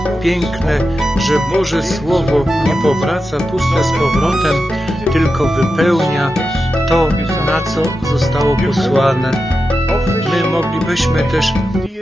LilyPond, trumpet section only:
\new Staff \with { instrumentName = "Trumpet section" } { \time 4/4 \key a \major \tempo 4 = 162 r1 | r1 | r1 | r1 |
<a' a''>4 <fis' fis''>4 <e'' e'''>4 <e'' e'''>8 <cis'' cis'''>8~ | <cis'' cis'''>4 <b' b''>8 <cis'' cis'''>8 <b' b''>4. r8 | <a' a''>4 <fis' fis''>4 <e'' e'''>4 <e'' e'''>8 <cis'' cis'''>8~ | <cis'' cis'''>4 <b' b''>8 <cis'' cis'''>8 <b' b''>4. r8 | }